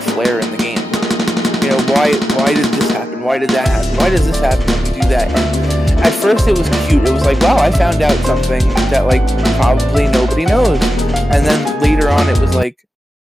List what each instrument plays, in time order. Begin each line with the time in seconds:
Already playing: string section A2 C4 E4 D5 G5 B5, felt piano C4 D4 G4 B4 C5 D5
0.05 felt piano A#3 D#4 G4, snare, closed hi-hat, shaker
0.10 felt piano G#4
0.25 string section F3 G#3 A#4 D#5, snare, closed hi-hat
0.42 snare, closed hi-hat, shaker
0.59 snare, closed hi-hat
0.76 snare, closed hi-hat, shaker
0.91 felt piano A#3 D#4 G4, snare, closed hi-hat
0.95 felt piano G#4
1.03 snare
1.11 snare, closed hi-hat, shaker
1.20 snare
1.28 snare, closed hi-hat
1.37 snare
1.42 felt piano A#3 D#4 G4, snare, closed hi-hat, shaker
1.47 felt piano G#4
1.54 snare
1.62 snare, closed hi-hat
1.71 snare
1.79 snare, closed hi-hat, shaker
1.88 snare
1.96 snare, closed hi-hat
2.05 snare
2.13 snare, closed hi-hat, shaker
2.22 snare
2.27 felt piano A#3 D#4 G4, snare, closed hi-hat
2.32 felt piano G#4
2.39 snare, shaker
2.47 snare, closed hi-hat, shaker
2.56 snare
2.64 snare, closed hi-hat
2.73 snare, shaker
2.78 felt piano A#3 D#4 G4, snare, closed hi-hat, shaker
2.83 felt piano G#4
2.90 snare
3.30 grand piano F5
3.49 snare
3.64 detuned saw bass D1, string section F3 C4 D5, felt piano C4 E4 F4, grand piano E5, kick, closed hi-hat, crash
3.68 felt piano G4
3.83 closed hi-hat, shaker
3.93 snare
3.98 grand piano C5, snare, closed hi-hat
4.15 felt piano C4 E4 F4, kick, closed hi-hat, shaker
4.20 felt piano A4
4.33 grand piano D5, closed hi-hat
4.43 closed hi-hat
4.51 kick, closed hi-hat, shaker
4.59 snare
4.67 snare, closed hi-hat
4.86 closed hi-hat, shaker
4.93 closed hi-hat
5.00 detuned saw bass D1, felt piano C4 D4 F4, grand piano F5, kick, closed hi-hat, open hi-hat
5.05 felt piano B4
5.19 closed hi-hat, shaker
5.28 detuned saw bass D2, snare
5.34 grand piano E5, snare, closed hi-hat
5.45 snare
5.51 felt piano C4 E4 F4, closed hi-hat, shaker
5.56 felt piano G4
5.62 snare
5.68 grand piano D5, closed hi-hat
5.87 kick, closed hi-hat, shaker
5.95 felt piano C4 E4 F4 A4, snare
6.04 snare, closed hi-hat
6.21 felt piano C4 E4 F4 A4, closed hi-hat, shaker
6.36 detuned saw bass D1, felt piano C4 E4, grand piano C5, kick, closed hi-hat
6.41 felt piano G4
6.55 closed hi-hat, shaker
6.65 detuned saw bass D2, snare
6.71 grand piano D5, snare, closed hi-hat
6.88 felt piano C4 E4 F4, kick, closed hi-hat, shaker
6.92 felt piano A4
7.05 grand piano E5, closed hi-hat
7.16 closed hi-hat
7.22 grand piano C5, kick, closed hi-hat, shaker
7.33 detuned saw bass A1, snare
7.41 snare, closed hi-hat
7.56 grand piano D5, closed hi-hat, shaker
7.66 closed hi-hat
7.72 detuned saw bass A1, felt piano C4 D4 G4, string section D4, grand piano E5, kick, closed hi-hat, open hi-hat
7.77 felt piano D5
7.92 closed hi-hat, shaker
8.01 detuned saw bass E1, snare
8.09 snare, closed hi-hat
8.19 snare
8.24 felt piano C4 D4 G4, grand piano C5, closed hi-hat, shaker
8.28 felt piano C5
8.35 snare
8.43 closed hi-hat
8.60 kick, closed hi-hat, shaker
8.69 snare
8.75 detuned saw bass G1, grand piano G5, snare, closed hi-hat
8.94 closed hi-hat, shaker
9.09 detuned saw bass A1, felt piano C4 D4 G4, grand piano F#5, kick, closed hi-hat
9.14 felt piano B4
9.27 closed hi-hat, shaker
9.37 snare
9.43 grand piano E5, snare, closed hi-hat
9.60 felt piano C4 D4 G4, kick, closed hi-hat, shaker
9.65 felt piano C5
9.77 grand piano D5, closed hi-hat
9.88 closed hi-hat
9.95 grand piano E5, kick, closed hi-hat, shaker
10.05 snare
10.13 snare, closed hi-hat
10.28 grand piano C5, closed hi-hat, shaker
10.40 closed hi-hat
10.45 detuned saw bass A1, felt piano C4 D4 G4, grand piano F#5, kick, closed hi-hat, open hi-hat
10.50 felt piano D5
10.65 closed hi-hat, shaker
10.74 detuned saw bass E1, snare
10.81 snare, closed hi-hat
10.90 snare
10.96 felt piano A#3 D#4 G4, closed hi-hat, shaker
11.01 felt piano G#4
11.08 snare
11.14 detuned saw bass F1, string section G#3 A#3 D#4, grand piano F5, closed hi-hat
11.31 grand piano F5, kick, closed hi-hat, shaker
11.41 felt piano A#3 D#4 G4 G#4, snare
11.49 snare, closed hi-hat
11.65 felt piano A#3 D#4 G4 G#4, grand piano G#5, closed hi-hat, shaker
11.82 detuned saw bass F1, felt piano A#3 D#4 F4, grand piano G#5, kick, closed hi-hat
11.86 felt piano G#4
12.01 closed hi-hat, shaker
12.10 detuned saw bass F2, snare
12.16 grand piano D#5, snare, closed hi-hat
12.33 felt piano A#3 D#4 G4, kick, closed hi-hat, shaker
12.38 felt piano G#4
12.52 closed hi-hat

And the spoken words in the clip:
Flair in the game? You know, why why did this happen? Why did that happen? Why does this happen when you do that? And at first it was cute. It was like, wow, I found out something that like probably nobody knows. And then later on it was like